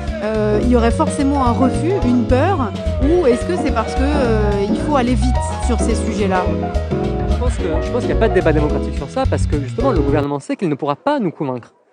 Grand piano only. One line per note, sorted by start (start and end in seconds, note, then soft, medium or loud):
0.00 0.21 D4 soft
0.00 0.21 F4 soft
0.51 0.62 G#3 medium
0.51 0.62 B3 medium
0.51 0.62 D4 medium
0.51 0.63 F4 medium
0.79 1.08 A#4 medium
0.79 1.05 C#5 medium
1.07 1.38 A#4 medium
1.07 1.33 D#5 medium
1.36 1.64 A#4 medium
1.36 1.90 D#5 medium
1.36 1.60 F#5 medium
1.62 1.73 G#3 medium
1.62 1.73 A#3 medium
1.62 1.74 C#4 medium
1.62 1.74 D#4 medium
1.62 2.01 A#4 medium
1.62 2.00 C#5 medium
1.62 1.91 F5 medium
1.89 2.43 B4 medium
1.89 2.43 E5 medium
1.89 2.41 G#5 medium
2.01 2.57 G#3 medium
2.01 2.58 B3 soft
2.01 2.58 C#4 soft
2.01 2.58 E4 medium
3.03 3.30 F#4 soft
3.03 3.30 A#4 soft
3.03 3.28 C#5 medium
3.31 3.82 F#4 medium
3.31 3.57 A#4 medium
3.31 3.59 D#5 medium
3.57 3.68 F#3 medium
3.57 3.68 A#3 medium
3.57 3.68 C#4 medium
3.57 3.68 D#4 medium
3.57 3.84 A#4 medium
3.57 4.09 C#5 medium
3.57 3.86 F5 medium
3.84 4.22 A#4 medium
3.84 4.22 D#5 medium
3.84 4.13 F#5 loud
4.12 4.23 F#3 medium
4.12 4.23 A3 medium
4.12 4.24 C#4 medium
4.12 4.24 D#4 medium
4.12 4.23 G#5 medium
4.24 4.77 A4 medium
4.24 4.41 D#5 medium
4.24 4.41 F#5 medium
4.41 4.93 D#5 medium
4.41 4.66 G#5 loud
4.69 5.05 F#3 medium
4.69 5.05 A3 medium
4.69 5.06 C#4 medium
4.69 5.06 D#4 medium
5.22 5.35 F#5 medium
5.34 5.87 D#5 medium
5.34 5.50 A#5 loud
5.50 5.61 G#5 medium
5.63 5.78 F#5 medium
5.79 6.16 F#3 medium
5.79 6.17 G#3 medium
5.79 6.17 B3 medium
5.79 6.17 D#4 medium
5.79 5.84 E5 medium
5.90 6.34 G#4 medium
5.90 6.16 C#5 medium
6.34 6.87 G#4 medium
6.34 6.87 B4 medium
6.34 6.60 D#5 medium
6.46 6.61 F3 medium
6.46 6.61 G#3 medium
6.46 6.61 B3 medium
6.46 6.62 D#4 medium
6.62 6.74 F5 medium
6.75 6.80 D#5 medium
6.90 7.28 C#3 medium
6.90 7.27 F#3 medium
6.90 7.27 G#3 medium
6.90 7.28 E4 medium
6.90 7.43 F#4 soft
6.90 7.43 G#4 medium
6.90 7.27 D5 medium
7.58 8.01 C#4 soft
7.58 7.75 F#4 soft
7.58 7.64 A#4 medium
7.76 8.13 F#4 medium
7.76 8.13 A#4 medium
7.76 8.11 D#5 medium
8.02 8.12 F#3 medium
8.02 8.12 A#3 medium
8.02 8.13 C#4 medium
8.02 8.13 F4 medium
8.13 8.65 F#4 medium
8.13 8.66 A#4 medium
8.13 8.17 C#5 medium
8.22 8.31 D#5 medium
8.30 8.41 F5 medium
8.39 8.55 F#5 medium
8.57 9.38 G#4 medium
8.57 9.21 B4 medium
8.57 9.37 E5 medium
8.69 8.84 G#3 medium
8.69 8.84 B3 medium
8.69 8.84 D#4 soft
8.69 8.85 E4 medium
9.80 10.23 F#4 medium
9.80 9.95 G#4 medium
9.80 9.85 C#5 medium
9.97 10.23 C#4 medium
9.97 10.23 D#4 medium
9.97 10.23 G#4 medium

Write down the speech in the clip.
euh, il y aurait forcément un refus, une peur, ou est-ce que c'est parce que euh, il faut aller vite sur ces sujets-là? Je pense je pense qu'il n'y a pas de débat démocratique sur ça parce que justement le gouvernement sait qu'il ne pourra pas nous convaincre.